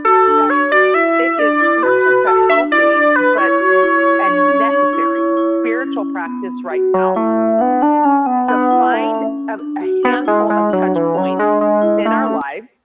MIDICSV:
0, 0, Header, 1, 3, 480
1, 0, Start_track
1, 0, Tempo, 443787
1, 54, Time_signature, 7, 2, 24, 8
1, 13427, End_track
2, 0, Start_track
2, 0, Title_t, "Analog synth lead"
2, 0, Program_c, 0, 81
2, 51, Note_on_c, 0, 69, 89
2, 51, Note_on_c, 0, 88, 89
2, 536, Note_on_c, 0, 73, 96
2, 536, Note_on_c, 0, 92, 96
2, 553, Note_off_c, 0, 69, 0
2, 553, Note_off_c, 0, 88, 0
2, 770, Note_off_c, 0, 73, 0
2, 770, Note_off_c, 0, 92, 0
2, 776, Note_on_c, 0, 74, 90
2, 776, Note_on_c, 0, 93, 90
2, 1016, Note_on_c, 0, 76, 90
2, 1016, Note_on_c, 0, 95, 90
2, 1033, Note_off_c, 0, 74, 0
2, 1033, Note_off_c, 0, 93, 0
2, 1500, Note_on_c, 0, 74, 90
2, 1500, Note_on_c, 0, 93, 90
2, 1516, Note_off_c, 0, 76, 0
2, 1516, Note_off_c, 0, 95, 0
2, 1974, Note_on_c, 0, 71, 85
2, 1974, Note_on_c, 0, 90, 85
2, 1990, Note_off_c, 0, 74, 0
2, 1990, Note_off_c, 0, 93, 0
2, 2455, Note_on_c, 0, 69, 76
2, 2455, Note_on_c, 0, 88, 76
2, 2471, Note_off_c, 0, 71, 0
2, 2471, Note_off_c, 0, 90, 0
2, 2694, Note_off_c, 0, 69, 0
2, 2694, Note_off_c, 0, 88, 0
2, 2699, Note_on_c, 0, 76, 88
2, 2699, Note_on_c, 0, 95, 88
2, 2805, Note_off_c, 0, 76, 0
2, 2805, Note_off_c, 0, 95, 0
2, 2939, Note_on_c, 0, 74, 90
2, 2939, Note_on_c, 0, 93, 90
2, 3413, Note_on_c, 0, 71, 93
2, 3413, Note_on_c, 0, 90, 93
2, 3429, Note_off_c, 0, 74, 0
2, 3429, Note_off_c, 0, 93, 0
2, 3649, Note_on_c, 0, 73, 90
2, 3649, Note_on_c, 0, 92, 90
2, 3665, Note_off_c, 0, 71, 0
2, 3665, Note_off_c, 0, 90, 0
2, 6290, Note_off_c, 0, 73, 0
2, 6290, Note_off_c, 0, 92, 0
2, 7505, Note_on_c, 0, 54, 78
2, 7505, Note_on_c, 0, 73, 78
2, 7723, Note_off_c, 0, 54, 0
2, 7723, Note_off_c, 0, 73, 0
2, 7746, Note_on_c, 0, 57, 85
2, 7746, Note_on_c, 0, 76, 85
2, 8228, Note_on_c, 0, 59, 91
2, 8228, Note_on_c, 0, 78, 91
2, 8244, Note_off_c, 0, 57, 0
2, 8244, Note_off_c, 0, 76, 0
2, 8460, Note_on_c, 0, 62, 90
2, 8460, Note_on_c, 0, 81, 90
2, 8476, Note_off_c, 0, 59, 0
2, 8476, Note_off_c, 0, 78, 0
2, 8703, Note_on_c, 0, 61, 95
2, 8703, Note_on_c, 0, 80, 95
2, 8720, Note_off_c, 0, 62, 0
2, 8720, Note_off_c, 0, 81, 0
2, 8880, Note_off_c, 0, 61, 0
2, 8880, Note_off_c, 0, 80, 0
2, 8880, Note_on_c, 0, 61, 62
2, 8880, Note_on_c, 0, 80, 62
2, 8935, Note_on_c, 0, 59, 89
2, 8935, Note_on_c, 0, 78, 89
2, 8951, Note_off_c, 0, 61, 0
2, 8951, Note_off_c, 0, 80, 0
2, 9168, Note_off_c, 0, 59, 0
2, 9168, Note_off_c, 0, 78, 0
2, 9174, Note_on_c, 0, 59, 90
2, 9174, Note_on_c, 0, 78, 90
2, 9661, Note_on_c, 0, 57, 82
2, 9661, Note_on_c, 0, 76, 82
2, 9678, Note_off_c, 0, 59, 0
2, 9678, Note_off_c, 0, 78, 0
2, 10019, Note_off_c, 0, 57, 0
2, 10019, Note_off_c, 0, 76, 0
2, 10866, Note_on_c, 0, 59, 106
2, 10866, Note_on_c, 0, 78, 106
2, 10972, Note_off_c, 0, 59, 0
2, 10972, Note_off_c, 0, 78, 0
2, 11114, Note_on_c, 0, 56, 96
2, 11114, Note_on_c, 0, 75, 96
2, 11329, Note_off_c, 0, 56, 0
2, 11329, Note_off_c, 0, 75, 0
2, 11355, Note_on_c, 0, 56, 83
2, 11355, Note_on_c, 0, 75, 83
2, 11570, Note_off_c, 0, 56, 0
2, 11570, Note_off_c, 0, 75, 0
2, 11604, Note_on_c, 0, 54, 86
2, 11604, Note_on_c, 0, 73, 86
2, 11815, Note_off_c, 0, 54, 0
2, 11815, Note_off_c, 0, 73, 0
2, 11848, Note_on_c, 0, 52, 80
2, 11848, Note_on_c, 0, 71, 80
2, 12085, Note_on_c, 0, 54, 82
2, 12085, Note_on_c, 0, 73, 82
2, 12102, Note_off_c, 0, 52, 0
2, 12102, Note_off_c, 0, 71, 0
2, 12312, Note_off_c, 0, 54, 0
2, 12312, Note_off_c, 0, 73, 0
2, 12322, Note_on_c, 0, 56, 90
2, 12322, Note_on_c, 0, 75, 90
2, 12534, Note_off_c, 0, 56, 0
2, 12534, Note_off_c, 0, 75, 0
2, 12557, Note_on_c, 0, 56, 88
2, 12557, Note_on_c, 0, 75, 88
2, 12995, Note_off_c, 0, 56, 0
2, 12995, Note_off_c, 0, 75, 0
2, 13037, Note_on_c, 0, 57, 85
2, 13037, Note_on_c, 0, 76, 85
2, 13363, Note_off_c, 0, 57, 0
2, 13363, Note_off_c, 0, 76, 0
2, 13427, End_track
3, 0, Start_track
3, 0, Title_t, "Vibraphone"
3, 0, Program_c, 1, 11
3, 51, Note_on_c, 1, 66, 80
3, 223, Note_off_c, 1, 66, 0
3, 293, Note_on_c, 1, 62, 73
3, 635, Note_off_c, 1, 62, 0
3, 774, Note_on_c, 1, 66, 80
3, 944, Note_off_c, 1, 66, 0
3, 1013, Note_on_c, 1, 64, 68
3, 1355, Note_off_c, 1, 64, 0
3, 1492, Note_on_c, 1, 62, 78
3, 1664, Note_off_c, 1, 62, 0
3, 1732, Note_on_c, 1, 64, 72
3, 1903, Note_off_c, 1, 64, 0
3, 1970, Note_on_c, 1, 66, 69
3, 2313, Note_off_c, 1, 66, 0
3, 2453, Note_on_c, 1, 66, 83
3, 2624, Note_off_c, 1, 66, 0
3, 2691, Note_on_c, 1, 62, 70
3, 2863, Note_off_c, 1, 62, 0
3, 2931, Note_on_c, 1, 64, 73
3, 3102, Note_off_c, 1, 64, 0
3, 3173, Note_on_c, 1, 62, 73
3, 3514, Note_off_c, 1, 62, 0
3, 3652, Note_on_c, 1, 64, 67
3, 3823, Note_off_c, 1, 64, 0
3, 3896, Note_on_c, 1, 66, 72
3, 4065, Note_off_c, 1, 66, 0
3, 4137, Note_on_c, 1, 64, 77
3, 4477, Note_off_c, 1, 64, 0
3, 4615, Note_on_c, 1, 62, 71
3, 4784, Note_off_c, 1, 62, 0
3, 4850, Note_on_c, 1, 61, 73
3, 5021, Note_off_c, 1, 61, 0
3, 5088, Note_on_c, 1, 62, 62
3, 5260, Note_off_c, 1, 62, 0
3, 5330, Note_on_c, 1, 64, 65
3, 5501, Note_off_c, 1, 64, 0
3, 5572, Note_on_c, 1, 64, 69
3, 5743, Note_off_c, 1, 64, 0
3, 5807, Note_on_c, 1, 64, 78
3, 6151, Note_off_c, 1, 64, 0
3, 6284, Note_on_c, 1, 61, 67
3, 6629, Note_off_c, 1, 61, 0
3, 6765, Note_on_c, 1, 59, 79
3, 7110, Note_off_c, 1, 59, 0
3, 7251, Note_on_c, 1, 66, 68
3, 7593, Note_off_c, 1, 66, 0
3, 7728, Note_on_c, 1, 64, 66
3, 8072, Note_off_c, 1, 64, 0
3, 8205, Note_on_c, 1, 62, 63
3, 8379, Note_off_c, 1, 62, 0
3, 8449, Note_on_c, 1, 62, 65
3, 8622, Note_off_c, 1, 62, 0
3, 8691, Note_on_c, 1, 61, 67
3, 8863, Note_off_c, 1, 61, 0
3, 8934, Note_on_c, 1, 59, 60
3, 9105, Note_off_c, 1, 59, 0
3, 9176, Note_on_c, 1, 62, 77
3, 9347, Note_off_c, 1, 62, 0
3, 9414, Note_on_c, 1, 64, 66
3, 9585, Note_off_c, 1, 64, 0
3, 9651, Note_on_c, 1, 62, 63
3, 9823, Note_off_c, 1, 62, 0
3, 9892, Note_on_c, 1, 61, 64
3, 10236, Note_off_c, 1, 61, 0
3, 10372, Note_on_c, 1, 62, 61
3, 10545, Note_off_c, 1, 62, 0
3, 10608, Note_on_c, 1, 66, 68
3, 10782, Note_off_c, 1, 66, 0
3, 10850, Note_on_c, 1, 62, 69
3, 11023, Note_off_c, 1, 62, 0
3, 11089, Note_on_c, 1, 64, 71
3, 11434, Note_off_c, 1, 64, 0
3, 11576, Note_on_c, 1, 62, 71
3, 11918, Note_off_c, 1, 62, 0
3, 12055, Note_on_c, 1, 61, 63
3, 12227, Note_off_c, 1, 61, 0
3, 12297, Note_on_c, 1, 62, 67
3, 12639, Note_off_c, 1, 62, 0
3, 12778, Note_on_c, 1, 64, 71
3, 12949, Note_off_c, 1, 64, 0
3, 13020, Note_on_c, 1, 62, 60
3, 13190, Note_off_c, 1, 62, 0
3, 13261, Note_on_c, 1, 61, 66
3, 13427, Note_off_c, 1, 61, 0
3, 13427, End_track
0, 0, End_of_file